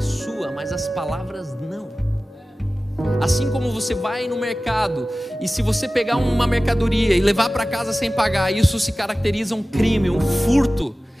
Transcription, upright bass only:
0.00 0.11 G#1 loud
1.08 1.23 A#1 medium
1.98 2.13 G#1 medium
2.60 3.00 G1 medium
3.04 3.70 G#1 medium
4.67 4.82 A#1 medium
5.57 5.71 G#1 medium
6.18 7.23 F#1 loud
8.25 8.40 F1 medium
9.15 9.29 F#1 medium
9.76 10.16 F#1 medium
10.21 10.82 G1 loud

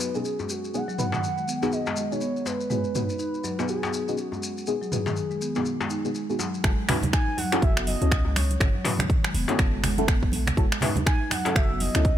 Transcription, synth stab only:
0.00 0.11 B3 medium
0.00 0.11 D#4 medium
0.00 0.11 F#4 medium
0.00 0.11 G#4 loud
0.15 0.23 B3 medium
0.15 0.23 D#4 medium
0.15 0.23 F#4 medium
0.15 0.23 G#4 medium
0.74 0.82 B3 medium
0.74 0.82 D#4 medium
0.74 0.82 F#4 medium
0.74 0.82 G#4 medium
0.99 1.06 B3 medium
0.99 1.06 D#4 medium
0.99 1.06 F#4 medium
0.99 1.06 B4 medium
1.62 2.08 B3 medium
1.62 2.08 D#4 medium
1.62 2.08 F#4 medium
1.62 2.08 G#4 loud
2.12 2.20 B3 medium
2.12 2.20 D#4 medium
2.12 2.20 F#4 medium
2.12 2.20 G#4 medium
2.71 2.78 B3 medium
2.71 2.78 D#4 medium
2.71 2.78 F#4 medium
2.71 2.78 G#4 medium
2.95 3.03 B3 medium
2.95 3.03 D#4 medium
2.95 3.03 F#4 medium
2.95 3.03 B4 medium
3.59 4.05 B3 medium
3.59 4.05 D#4 medium
3.59 4.05 F#4 medium
3.59 4.05 G#4 loud
4.08 4.17 B3 medium
4.08 4.17 D#4 medium
4.08 4.17 F#4 medium
4.08 4.17 G#4 medium
4.67 4.75 B3 medium
4.67 4.75 D#4 medium
4.67 4.75 F#4 medium
4.67 4.75 G#4 medium
4.92 5.00 B3 medium
4.92 5.00 D#4 medium
4.92 5.00 F#4 medium
4.92 5.00 B4 medium
5.56 6.01 B3 medium
5.56 6.01 D#4 medium
5.56 6.01 F#4 medium
5.56 6.01 G#4 medium
6.05 6.10 B3 medium
6.05 6.10 D#4 medium
6.05 6.10 F#4 medium
6.05 6.10 G#4 loud
6.30 6.35 B3 medium
6.30 6.35 D#4 medium
6.30 6.35 F#4 medium
6.30 6.35 G#4 loud
6.64 6.72 C#4 medium
6.64 6.72 E4 medium
6.64 6.72 F#4 medium
6.64 6.72 A4 loud
6.89 6.96 C#4 medium
6.89 6.96 E4 medium
6.89 6.96 F#4 medium
6.89 6.96 B4 medium
7.52 7.98 C#4 medium
7.52 7.98 E4 medium
7.52 7.98 F#4 medium
7.52 7.98 A4 loud
8.01 8.10 C#4 medium
8.01 8.10 E4 medium
8.01 8.10 F#4 medium
8.01 8.10 A4 loud
8.61 8.68 C#4 medium
8.61 8.68 E4 medium
8.61 8.68 F#4 medium
8.61 8.68 A4 medium
8.85 8.93 C#4 medium
8.85 8.93 E4 medium
8.85 8.93 F#4 medium
8.85 8.93 B4 medium
9.49 9.95 C#4 medium
9.49 9.95 E4 medium
9.49 9.95 F#4 medium
9.49 9.95 A4 loud
9.98 10.07 C#4 medium
9.98 10.07 E4 medium
9.98 10.07 F#4 medium
9.98 10.07 A4 loud
10.57 10.65 C#4 medium
10.57 10.65 E4 medium
10.57 10.65 F#4 medium
10.57 10.65 A4 medium
10.82 10.90 C#4 medium
10.82 10.90 E4 medium
10.82 10.90 F#4 medium
10.82 10.90 B4 medium
11.46 11.91 C#4 loud
11.46 11.92 E4 medium
11.46 11.92 F#4 medium
11.46 11.92 A4 loud
11.95 12.03 C#4 medium
11.95 12.03 E4 medium
11.95 12.03 F#4 medium
11.95 12.03 A4 loud

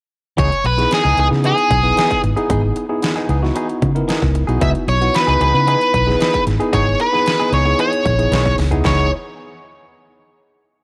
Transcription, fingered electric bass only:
0.38 0.49 C#2 loud
0.64 0.85 B1 medium
1.05 1.15 C#2 medium
1.18 1.28 C#2 medium
1.31 1.52 C#3 medium
1.70 1.91 B1 medium
2.24 2.34 G#1 medium
2.50 2.70 G#1 loud
3.29 3.50 C#2 medium
3.82 4.02 C#3 medium
4.22 4.43 C#2 loud
4.48 4.58 B1 medium
4.61 4.72 C#2 loud
4.88 5.08 B1 medium
5.28 5.38 C#2 medium
5.41 5.51 C#2 medium
5.54 5.75 C#3 medium
5.94 6.14 B1 medium
6.47 6.57 G#1 medium
6.73 6.93 G#1 medium
7.52 7.73 C#2 medium
8.05 8.29 A#1 medium
8.32 8.55 B1 medium
8.59 8.82 C#2 medium
8.85 9.09 C#2 loud

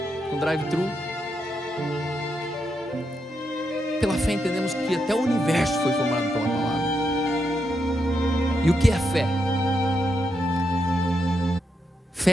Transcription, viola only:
0.00 0.60 G4 soft
0.62 1.00 F4 soft
1.01 2.14 F4 soft
2.16 2.91 F4 soft
3.31 4.47 D#4 soft
4.49 5.24 D#4 soft
5.25 5.64 D4 soft
5.64 6.83 D4 soft
6.85 7.66 D4 medium
7.67 8.90 C4 medium
8.95 10.31 C4 medium
10.33 11.60 C4 soft

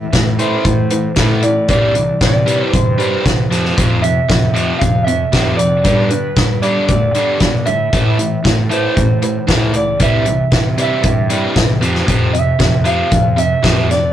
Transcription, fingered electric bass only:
0.13 0.55 A2 medium
0.65 1.07 A2 medium
1.17 1.70 A2 medium
1.69 2.10 C2 medium
2.21 2.63 C3 medium
2.74 3.15 G2 medium
3.26 3.46 C2 medium
3.50 3.71 F2 medium
3.78 4.19 F2 medium
4.30 4.71 F2 medium
4.81 5.23 F2 medium
5.34 5.85 F2 medium
5.85 6.26 G2 medium
6.37 6.78 G3 medium
6.89 7.10 D2 medium
7.15 7.38 D3 medium
7.41 7.64 B2 medium
7.68 7.91 A2 medium
7.93 8.34 A2 medium
8.45 8.86 A2 medium
8.97 9.38 A2 medium
9.48 10.00 C#2 medium
10.00 10.42 C2 medium
10.52 10.94 C3 medium
11.04 11.45 G2 medium
11.56 11.77 C2 medium
11.81 12.02 F2 medium
12.09 12.50 F2 medium
12.60 13.02 F2 medium
13.12 13.54 F2 medium
13.64 14.12 F2 medium

